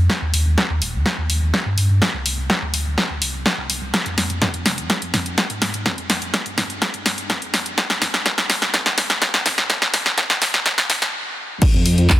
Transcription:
0.10 kick, snare
0.22 D#2
0.34 D#2, open hi-hat
0.46 D#2
0.58 kick, snare
0.70 D#2
0.82 D#1, open hi-hat
0.94 D#2
1.06 kick, snare
1.18 D#2
1.29 D#2, open hi-hat
1.42 D#2
1.54 kick, snare
1.66 G2
1.78 G2, open hi-hat
1.90 G2
2.02 kick, snare
2.14 C2
2.26 C2, open hi-hat
2.38 C2
2.50 kick, snare
2.62 D2
2.74 D2, open hi-hat
2.86 D2
2.98 kick, snare
3.10 D2
3.22 C2, open hi-hat
3.34 C2
3.46 kick, snare
3.58 C2
3.70 C2, open hi-hat
3.82 C2
3.94 kick, snare, closed hi-hat
4.06 F2, closed hi-hat
4.18 F2, snare, open hi-hat
4.30 F2, closed hi-hat
4.42 kick, snare, closed hi-hat, mid tom
4.54 F2, closed hi-hat
4.66 F1, snare, open hi-hat
4.78 F2, closed hi-hat
4.90 kick, snare, closed hi-hat
5.02 F2, closed hi-hat
5.14 F2, snare, mid tom, open hi-hat
5.26 F2, closed hi-hat
5.38 kick, snare, closed hi-hat
5.50 G#2, closed hi-hat
5.62 G#2, snare, open hi-hat
5.74 G#2, closed hi-hat
5.86 kick, snare, closed hi-hat, mid tom
5.98 F2, closed hi-hat
6.10 F2, snare, open hi-hat
6.22 F2, closed hi-hat
6.34 kick, snare, closed hi-hat
6.46 G2, closed hi-hat
6.58 G2, snare, mid tom, open hi-hat
6.70 G2, closed hi-hat
6.82 kick, snare, closed hi-hat
6.94 G2, closed hi-hat
7.06 G2, snare, open hi-hat
7.18 G2, closed hi-hat
7.30 kick, snare, closed hi-hat, mid tom
7.42 F2, closed hi-hat
7.54 F2, snare, open hi-hat
7.66 F2, closed hi-hat
7.78 kick, snare, closed hi-hat
7.90 D#2, snare, closed hi-hat
8.02 D#2, snare, mid tom, open hi-hat
8.14 D#2, snare, closed hi-hat
8.26 kick, snare, closed hi-hat
8.38 D#2, snare, closed hi-hat
8.50 D#1, snare, open hi-hat
8.62 D#2, snare, closed hi-hat
8.74 kick, snare, closed hi-hat, mid tom
8.86 D#2, snare, closed hi-hat
8.98 D#2, snare, open hi-hat
9.10 D#2, snare, closed hi-hat
9.22 kick, snare, closed hi-hat
9.34 G2, snare, closed hi-hat
9.46 G2, snare, mid tom, open hi-hat
9.58 G2, snare, closed hi-hat
9.70 kick, snare, closed hi-hat
9.82 C2, snare, closed hi-hat
9.94 C2, snare, open hi-hat
10.06 C2, snare, closed hi-hat
10.18 kick, snare, closed hi-hat, mid tom
10.30 D2, snare, closed hi-hat
10.41 D2, snare, open hi-hat
10.54 D2, snare, closed hi-hat
10.66 kick, snare, closed hi-hat
10.78 D2, snare, closed hi-hat
10.90 C2, snare, mid tom, open hi-hat
11.02 C2, snare, closed hi-hat
11.62 kick, closed hi-hat, crash
11.74 F2, closed hi-hat
11.86 F2, open hi-hat
11.98 F2, closed hi-hat
12.10 kick, cross-stick, clap, closed hi-hat, mid tom

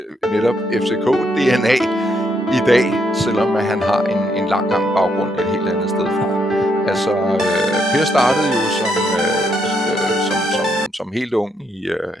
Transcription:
0.23 G3 A3 D4 A4
0.34 G3 A3 D4 A4
0.45 G3 A3 D4 A4
0.68 G3 A3 D4 A4
0.90 G3 A3 D4 A4
1.13 G3 A3 D4 F#4 A4
1.24 G3 A3 D4 A4
1.35 G3 A3 D4 A4
1.46 G3 A3 D4 A4
1.80 G3 A3 D4 E4 A4
2.02 G3 A3 D4 A4
2.13 G3 A3 D4 A4
2.25 G3 A3 D4 A4
2.47 G3 A3 D4 E4 A4
2.69 G3 A3 D4 A4
2.92 G3 A3 D4 E4 A4
3.03 G3 A3 D4 A4
3.14 G3 A3 D4 A4
3.25 G3 A3 D4 A4
3.37 G4
3.59 G3 A3 D4 A4
3.81 G3 A3 D4 A4 D5
3.92 G3 A3 D4 A4
4.04 G3 A3 D4 A4
4.26 G3 A3 D4 A4
4.48 G3 A3 D4 A4
4.71 G3 A3 D4 A4 B4
4.82 G3 A3 D4 A4
4.94 G3 A3 D4 A4
5.05 G3 A3 D4 A4
5.38 G3 A3 D4 A4
5.61 G3 A3 D4 A4
5.72 G3 A3 D4 A4
5.83 G3 A3 D4 A4
6.05 G3 A3 D4 G4 A4
6.27 G3 A3 D4 A4
6.50 G3 A3 D4 G4 A4
6.61 G3 A3 D4 A4
6.72 G3 A3 D4 A4
6.84 G3 A3 D4 A4
6.95 G4
7.17 G3 A3 D4 A4
7.39 G3 A3 D4 A4 D5 A5
7.51 G3 A3 D4 A4
7.62 G3 A3 D4 A4
7.73 G5
7.84 G3 A3 D4 A4
8.06 G3 A3 D4 A4
8.18 G5
8.29 G3 A3 D4 A4 B4
8.40 G3 A3 D4 A4
8.51 G3 A3 D4 A4 A5
8.62 G3 A3 D4 A4
8.85 B5
8.96 G3 A3 D4 A4
9.18 G3 A3 D4 A4 G5
9.30 G3 A3 D4 A4
9.41 G3 A3 D4 A4
9.52 F#5
9.63 G3 A3 D4 A4
9.86 G3 A3 D4 A4
9.97 F#5
10.08 G3 A3 D4 A4
10.19 G3 A3 D4 A4
10.31 G3 A3 D4 A4 G5
10.42 G3 A3 D4 A4
10.53 C5
10.64 A5
10.75 G3 A3 D4 A4

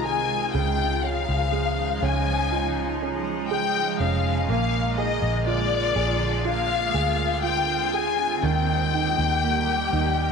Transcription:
Already playing: C2 C3 D#3 G#3 D#4 F4 G#4 C5
0.05 G#4 G#5
0.54 C#2 C#3 F3 G#3 D#4 G5
1.03 C#4 F5
1.29 C#2
1.52 G#3
2.02 C#2 C#4 G#5
2.52 F4
3.02 C#4
3.51 G#3 G5
4.00 F1 C#4 F5
4.49 A#1 D3 A#3 F4 F5
4.98 G#4 D#5
5.22 A#1
5.47 F4 D5
5.96 A#1 G#4
6.44 C4 F4 F5
6.94 D2 G#4
7.43 F4 G5
7.94 G#4 G#5
8.43 D#2 D#3 G3 A#3 G4 G5
8.94 D#4
9.18 D#2
9.43 A#3
9.93 D#2 D#4

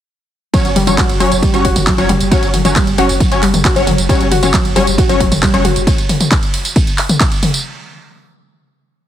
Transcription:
0.54 F#3 C#4 C#5, kick, closed hi-hat, ride, tambourine
0.65 F#1, closed hi-hat, tambourine
0.76 F#1 G3, open hi-hat, mid tom
0.87 F#1 F#3 C#4 C#5, closed hi-hat, mid tom, tambourine
0.98 F#4, kick, clap, closed hi-hat, ride, tambourine
1.09 F#1, closed hi-hat, tambourine
1.20 F#1 F#3 C#4 C#5, open hi-hat
1.32 F#1, closed hi-hat, tambourine
1.42 G3, kick, closed hi-hat, ride, tambourine
1.54 F#1 F#3 C#4 C#5, closed hi-hat, tambourine
1.65 F#1 F#4, kick, open hi-hat
1.76 F#1, open hi-hat, mid tom, tambourine
1.87 F#3, kick, clap, closed hi-hat, ride, tambourine
1.98 F#1 F#3 C#4 C#5, closed hi-hat, tambourine
2.09 F#1 G3, open hi-hat, mid tom
2.20 F#1, closed hi-hat, tambourine
2.31 F#3 C#4 F#4 C#5, kick, closed hi-hat, ride, tambourine
2.43 F#1, closed hi-hat, tambourine
2.54 F#1 F#3, open hi-hat, mid tom
2.65 F#1 F#3 C#4 C#5, closed hi-hat, mid tom, tambourine
2.76 G3, kick, clap, closed hi-hat, ride, tambourine
2.87 F#1, closed hi-hat, tambourine
2.98 F#1 F#3 C#4 F#4 C#5, open hi-hat
3.09 F#1, open hi-hat, tambourine
3.20 F#3, kick, closed hi-hat, ride, tambourine
3.32 F#1 F#3 C#4 C#5, closed hi-hat, tambourine
3.43 F#1 G3, clap, open hi-hat
3.54 F#1, closed hi-hat, mid tom, tambourine
3.65 F#4, kick, clap, closed hi-hat, ride, tambourine
3.76 F#1 F#3 C#4 C#5, closed hi-hat, tambourine
3.87 F#1 F#3, open hi-hat, mid tom
3.98 F#1, closed hi-hat, tambourine
4.09 F#3 G3 C#4 C#5, kick, closed hi-hat, ride, tambourine
4.20 F#1, closed hi-hat, tambourine
4.31 F#1 F#4, open hi-hat, mid tom
4.43 F#1 F#3 C#4 C#5, closed hi-hat, mid tom, tambourine
4.54 F#3, kick, clap, closed hi-hat, ride
4.65 F#1, closed hi-hat, tambourine
4.76 F#1 F#3 G3 C#4 C#5, open hi-hat
4.87 F#1, closed hi-hat, tambourine
4.98 F#4, kick, closed hi-hat, ride, tambourine
5.09 F#1 F#3 C#4 C#5, closed hi-hat, tambourine
5.20 F#1 F#3, kick, open hi-hat
5.32 F#1, open hi-hat, mid tom, tambourine
5.42 G3, kick, clap, closed hi-hat, ride, tambourine
5.54 F#1 F#3 C#4 C#5, closed hi-hat, tambourine
5.65 F#1 F#4, open hi-hat, mid tom
5.76 F#1, closed hi-hat, tambourine
5.87 kick, closed hi-hat, ride, tambourine
5.98 closed hi-hat, tambourine
6.09 open hi-hat, mid tom
6.20 closed hi-hat, mid tom, tambourine
6.31 kick, clap, closed hi-hat, ride, tambourine
6.43 closed hi-hat, tambourine
6.54 open hi-hat
6.65 open hi-hat, tambourine
6.76 kick, closed hi-hat, ride, tambourine
6.87 closed hi-hat, tambourine
6.98 clap, open hi-hat
7.09 closed hi-hat, mid tom, tambourine
7.20 kick, clap, closed hi-hat, ride, tambourine
7.32 closed hi-hat, tambourine
7.43 open hi-hat, mid tom
7.54 closed hi-hat, tambourine

